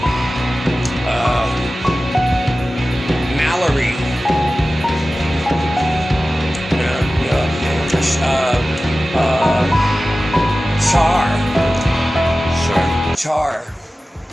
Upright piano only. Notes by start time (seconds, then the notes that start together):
0.03 B5
1.25 C#6
1.85 C#6
2.15 F#5
4.25 G#5
4.84 A#5
5.46 G#5
5.77 F#5
9.42 A#5
9.72 B5
10.33 B5
10.86 A#5
10.94 G#5
11.55 E5
12.16 E5
12.76 G#5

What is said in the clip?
Uh. Mallory. Yeah. Yeah. mm, Uh. Uh. Char. Charm. Char.